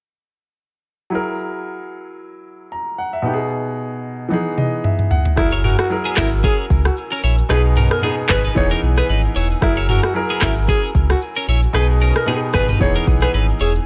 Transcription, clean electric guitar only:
5.52 E4 C#5
5.64 C#4 A#4
6.05 B3 G#4
6.18 C#4 A#4
6.44 C#4 G#4
7.12 C#4 A#4
7.24 E4 C#5
7.50 D#4 B4
7.77 C#4 A#4
8.03 B3 G#4
8.30 B3 G#4
8.45 D#4 B4
8.71 C#4 A#4
8.98 B3 G#4
9.09 D#4 B4
9.36 E4 C#5
9.77 E4 C#5
9.89 C#4 A#4
10.30 B3 G#4
10.42 C#4 A#4
10.69 C#4 G#4
11.37 C#4 A#4
11.49 E4 C#5
11.75 D#4 B4
12.02 C#4 A#4
12.28 B3 G#4
12.54 B3 G#4
12.69 D#4 B4
12.96 C#4 A#4
13.22 B3 G#4
13.34 D#4 B4
13.61 E4 C#5

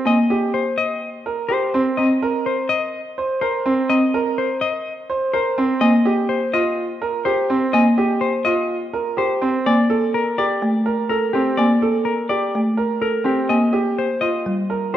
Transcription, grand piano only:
Already playing: C4
0.30 G4
1.26 A#4
1.50 G4
1.74 C4
2.22 A#4
3.18 C5
3.42 A#4
3.66 C4
4.14 A#4
5.10 C5
5.34 A#4
5.58 C4
6.06 G4
6.54 F4
7.02 A#4
7.26 G4
7.50 C4
7.98 G4
8.46 F4
8.94 A#4
9.17 G4
9.42 C4
9.89 A4
10.38 G4
10.86 A#4
11.10 A4
11.34 C4
11.82 A4
12.30 G4
12.78 A#4
13.01 A4
13.24 C4
13.73 G4
14.22 F4
14.70 A#4
14.94 G4

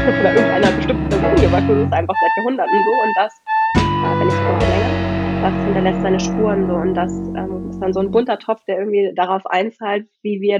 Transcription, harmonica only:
Already playing: C#4
2.16 A5
2.67 A5
2.92 A5
3.48 A5
3.76 F#5 B5
4.04 B4

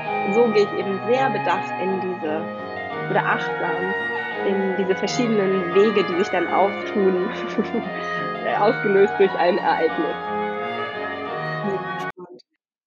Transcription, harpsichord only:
0.04 G#3 D#4 B4
0.09 G#2
0.45 A#2
0.81 B2
1.16 C#3
1.52 B2
1.88 A#2
2.23 G#2
2.59 F#2
2.90 A#3 D#4 A#4
2.95 D#2
3.30 F2
3.66 F#2
4.00 A#2
4.31 B3 D#4 G#4
4.35 G#2
4.70 F2
5.05 D#2
5.41 F#2
5.71 A#3 F4 G#4
5.76 A#2
6.10 F#2
6.46 G#2
6.80 F#2
7.15 F2
7.50 F#2
7.84 F2
8.19 D2
8.49 A#3 D#4 F#4
8.54 D#2
8.89 F#2
9.23 F2
9.58 F#2
9.89 A#3 D4 F4
9.93 F2
10.28 G#2
10.62 A#2
10.95 F#2
11.26 A#3 D#4 F#4
11.30 D#2
11.64 F2
11.99 F#2

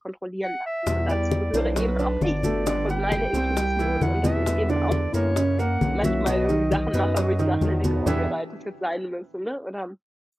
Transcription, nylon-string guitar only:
0.86 B2 E3 G3 B3 E4
1.08 G3 B3 E4
1.53 E3 G3 B3 E4
1.76 muted nylon-string guitar stroke
2.21 D3 B3 D4 F#4
2.44 D3 B3 D4 F#4
2.66 D3 G3 B3 G4
2.90 G3 B3
3.33 G3 B3 G4
3.55 muted nylon-string guitar stroke
4.01 E3 G3 C4 E4
4.24 E3 G3 C4 E4
4.46 B2 D3 G3 B3 E4
4.69 G3 B3 E4
5.13 D3 G3 B3 E4
5.36 muted nylon-string guitar stroke
5.81 E3 A#3 C#4 F#4
6.03 E3 A#3 C#4 F#4
6.26 B2 F#3 B3 D#4 F#4
6.49 B3 D#4 F#4
6.93 F#3 B3 D#4 F#4
7.16 muted nylon-string guitar stroke
7.61 F#3 B3 D#4 F#4
7.84 F#3 B3 D#4 F#4
8.06 E2 B2 D3 G3 B3 E4

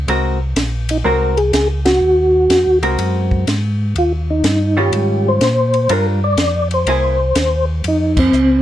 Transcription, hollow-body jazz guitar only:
0.08 G#3 C4 F#4 A#4
1.04 G#3 C4 F#4 A#4
2.83 G#3 C4 F#4 A#4
4.77 D#3 G3 C#4 F4
5.90 G3 D4 F4 A#4
6.88 A#3 E4 G#4

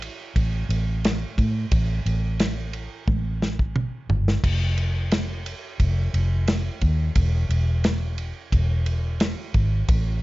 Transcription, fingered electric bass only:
0.36 A1
0.69 A1
1.38 A2
1.72 A1
2.06 A1
3.08 A1
4.09 G1
4.44 F1
5.80 F1
6.14 F1
6.82 D#2
7.16 E1
7.49 E1
8.52 E1
9.55 G#1
9.88 A1

